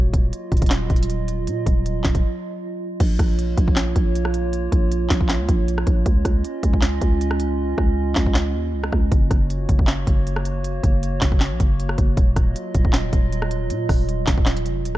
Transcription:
0.00 0.13 D#1 loud
0.00 2.97 F#3 medium
0.00 2.97 F4 medium
0.00 2.97 D#5 medium
0.13 0.32 D#1 loud
0.13 kick loud
0.13 closed hi-hat medium
0.33 closed hi-hat medium
0.52 0.61 D#1 loud
0.52 kick medium
0.52 closed hi-hat soft
0.57 closed hi-hat medium
0.62 0.89 D#1 loud
0.62 kick medium
0.62 closed hi-hat medium
0.66 clap medium
0.66 closed hi-hat medium
0.71 snare loud
0.71 closed hi-hat medium
0.90 1.49 D#1 loud
0.90 kick loud
0.90 closed hi-hat soft
0.96 closed hi-hat medium
1.03 closed hi-hat medium
1.10 closed hi-hat medium
1.28 closed hi-hat medium
1.47 1.65 A#2 loud
1.47 closed hi-hat medium
1.66 2.03 D#1 loud
1.66 kick medium
1.66 closed hi-hat medium
1.86 closed hi-hat medium
2.04 2.14 D#1 loud
2.04 kick loud
2.04 snare loud
2.04 clap medium
2.04 closed hi-hat soft
2.15 2.23 D#1 loud
2.15 kick loud
2.15 closed hi-hat medium
3.00 3.18 A#1 loud
3.00 6.03 A#3 medium
3.00 6.03 F4 medium
3.00 6.03 C#5 medium
3.00 kick loud
3.00 closed hi-hat medium
3.00 crash loud
3.19 3.56 A#1 loud
3.19 kick loud
3.19 cross-stick medium
3.19 closed hi-hat medium
3.39 closed hi-hat medium
3.57 3.94 A#1 loud
3.57 kick loud
3.57 closed hi-hat medium
3.68 kick loud
3.76 snare loud
3.76 clap medium
3.76 closed hi-hat medium
3.96 4.69 A#1 loud
3.96 kick loud
3.96 closed hi-hat medium
4.15 closed hi-hat medium
4.25 cross-stick loud
4.34 closed hi-hat medium
4.53 closed hi-hat medium
4.72 5.09 A#1 loud
4.72 kick loud
4.72 closed hi-hat medium
4.92 closed hi-hat medium
5.10 5.41 A#1 loud
5.10 kick loud
5.10 snare loud
5.10 clap medium
5.10 closed hi-hat medium
5.20 kick loud
5.29 snare loud
5.29 clap loud
5.29 closed hi-hat medium
5.40 5.48 C#2 loud
5.49 5.85 A#1 loud
5.49 kick loud
5.49 closed hi-hat medium
5.68 closed hi-hat medium
5.78 cross-stick loud
5.87 6.05 A#1 loud
5.87 kick medium
5.87 closed hi-hat medium
6.06 6.24 C#2 loud
6.06 9.09 C#4 medium
6.06 9.09 F4 medium
6.06 9.09 D#5 medium
6.06 kick loud
6.06 closed hi-hat medium
6.25 6.43 C#2 loud
6.25 kick loud
6.25 cross-stick medium
6.25 closed hi-hat medium
6.44 closed hi-hat medium
6.63 7.00 C#2 loud
6.63 kick loud
6.63 closed hi-hat medium
6.73 kick loud
6.81 snare loud
6.81 clap medium
6.81 closed hi-hat medium
7.01 7.75 C#2 loud
7.01 kick loud
7.01 closed hi-hat medium
7.21 closed hi-hat medium
7.31 cross-stick loud
7.40 closed hi-hat medium
7.78 8.15 C#2 loud
7.78 kick loud
7.78 cross-stick medium
8.15 8.56 C#2 loud
8.15 kick loud
8.15 snare loud
8.15 clap medium
8.26 kick loud
8.34 snare loud
8.34 clap medium
8.54 8.75 D#2 loud
8.73 8.91 C#2 loud
8.84 cross-stick loud
8.92 9.11 C#2 loud
8.92 kick loud
8.92 cross-stick medium
9.12 9.30 F#1 loud
9.12 12.14 A#3 medium
9.12 12.14 F#4 medium
9.12 12.14 C#5 medium
9.12 kick loud
9.12 closed hi-hat medium
9.31 9.67 F#1 loud
9.31 kick loud
9.31 cross-stick medium
9.31 closed hi-hat medium
9.50 closed hi-hat medium
9.69 10.06 F#1 loud
9.69 kick loud
9.69 closed hi-hat medium
9.79 kick loud
9.87 snare loud
9.87 clap loud
9.87 closed hi-hat medium
10.07 10.81 F#1 loud
10.07 kick loud
10.07 closed hi-hat medium
10.27 closed hi-hat medium
10.36 cross-stick loud
10.45 closed hi-hat medium
10.64 closed hi-hat medium
10.83 11.20 F#1 loud
10.83 kick loud
10.83 closed hi-hat medium
11.03 closed hi-hat medium
11.21 11.53 F#1 loud
11.21 kick medium
11.21 snare loud
11.21 clap medium
11.21 closed hi-hat medium
11.32 kick loud
11.40 snare loud
11.40 clap loud
11.40 closed hi-hat medium
11.51 11.60 A#1 loud
11.60 11.97 F#1 loud
11.60 kick loud
11.60 closed hi-hat medium
11.80 closed hi-hat medium
11.89 cross-stick loud
11.98 12.17 F#1 loud
11.98 kick loud
11.98 closed hi-hat medium
12.17 12.36 D#1 loud
12.17 14.97 F#3 medium
12.17 14.97 F4 medium
12.17 14.97 D#5 medium
12.17 kick loud
12.17 closed hi-hat medium
12.36 12.55 D#1 loud
12.36 kick loud
12.36 cross-stick medium
12.36 closed hi-hat medium
12.56 closed hi-hat medium
12.74 13.11 D#1 loud
12.74 kick loud
12.74 closed hi-hat medium
12.85 kick loud
12.93 snare loud
12.93 clap loud
12.93 closed hi-hat medium
13.13 13.72 D#1 loud
13.13 kick loud
13.13 closed hi-hat medium
13.32 closed hi-hat medium
13.42 cross-stick loud
13.51 closed hi-hat medium
13.70 13.88 A#2 loud
13.70 closed hi-hat medium
13.89 14.26 D#1 loud
13.89 kick loud
13.89 cross-stick medium
13.89 open hi-hat medium
14.09 closed hi-hat medium
14.27 14.67 D#1 loud
14.27 kick medium
14.27 snare loud
14.27 clap medium
14.27 closed hi-hat medium
14.38 kick loud
14.46 snare loud
14.46 clap medium
14.46 closed hi-hat medium
14.57 closed hi-hat medium
14.66 14.86 F1 loud
14.66 closed hi-hat medium
14.85 14.97 D#1 loud
14.85 closed hi-hat medium

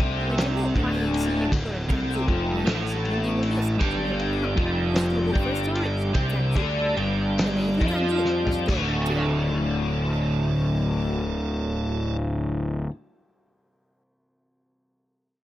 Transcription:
0.00 0.71 C2 medium
0.00 0.74 C3 medium
0.00 3.77 A3 medium
0.00 0.74 C4 loud
0.00 8.66 D4 medium
0.00 3.77 A4 medium
0.00 3.76 F#5 medium
0.00 kick loud
0.00 ride medium
0.38 snare loud
0.38 ride loud
0.38 tambourine medium
0.75 1.48 D1 loud
0.75 1.50 D2 medium
0.75 1.50 D3 medium
0.75 kick loud
0.75 ride medium
1.14 ride medium
1.51 1.87 D1 medium
1.51 1.81 D2 medium
1.51 kick loud
1.51 ride loud
1.51 tambourine loud
1.89 2.25 C2 medium
1.89 2.26 C3 medium
1.89 2.26 C4 loud
1.89 kick loud
1.89 ride medium
1.89 tambourine soft
2.28 2.64 F1 medium
2.28 2.65 F2 medium
2.28 2.65 F3 loud
2.28 kick loud
2.28 ride medium
2.65 3.77 A1 loud
2.65 3.78 A2 loud
2.65 3.79 A3 loud
2.65 snare loud
2.65 ride loud
2.65 tambourine medium
3.05 ride medium
3.43 ride medium
3.78 4.54 G1 medium
3.78 4.55 G2 loud
3.78 4.56 G3 loud
3.78 kick loud
3.78 ride loud
3.78 tambourine loud
3.84 8.67 G3 medium
3.84 8.67 G4 medium
3.84 8.67 D5 medium
4.19 ride medium
4.19 tambourine soft
4.56 5.31 F1 loud
4.56 5.32 F2 medium
4.56 5.33 F3 loud
4.56 kick loud
4.56 ride medium
4.96 snare loud
4.96 ride loud
4.96 tambourine medium
5.33 6.11 G1 loud
5.33 6.12 G2 medium
5.33 6.13 G3 loud
5.33 kick loud
5.33 ride medium
5.75 ride medium
6.13 6.53 C2 medium
6.13 6.53 C3 loud
6.13 6.54 C4 loud
6.13 kick loud
6.13 ride medium
6.13 tambourine loud
6.55 6.94 D2 loud
6.55 6.95 D3 medium
6.55 6.96 D4 medium
6.55 kick loud
6.55 ride medium
6.96 7.77 G1 medium
6.96 7.79 G2 loud
6.96 7.80 G3 loud
6.96 ride medium
6.96 tambourine soft
7.38 snare loud
7.38 ride loud
7.38 tambourine medium
7.80 8.65 F2 loud
7.80 8.67 F3 medium
7.80 8.68 F4 loud
7.80 kick loud
7.80 ride medium
8.03 tambourine soft
8.25 snare medium
8.47 floor tom loud
8.47 tambourine soft
8.67 12.85 D1 medium
8.67 12.89 D2 loud
8.67 12.89 A2 loud
8.67 12.90 D3 loud
8.67 12.90 A3 loud
8.67 kick loud
8.67 crash medium
8.67 tambourine medium
8.71 12.17 A3 medium
8.71 12.17 D4 medium
8.71 12.91 F#4 loud
8.71 12.17 F#4 medium
8.71 12.17 A4 medium

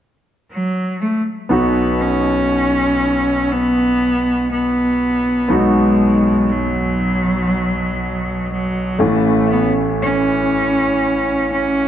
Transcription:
0.52 0.98 F#3 medium
1.01 1.21 A3 soft
1.49 5.46 B1 soft
1.49 5.46 B2 soft
1.49 5.46 B3 soft
1.49 2.03 B3 medium
1.49 5.46 D#4 soft
1.49 5.47 F#4 soft
2.02 3.53 C#4 medium
3.52 4.51 B3 medium
4.51 5.53 B3 medium
5.48 8.96 B1 soft
5.48 8.96 B2 soft
5.48 6.53 G#3 medium
5.48 8.95 B3 soft
5.48 8.96 D#4 soft
5.48 8.97 F#4 soft
6.52 8.51 F#3 medium
8.52 9.03 F#3 medium
8.99 11.88 A1 soft
8.99 11.88 A2 soft
8.99 11.88 E3 soft
8.99 11.88 A3 soft
8.99 9.51 A3 medium
8.99 11.88 C#4 soft
9.52 9.72 B3 medium
10.02 11.47 C#4 medium
11.52 11.88 C#4 medium

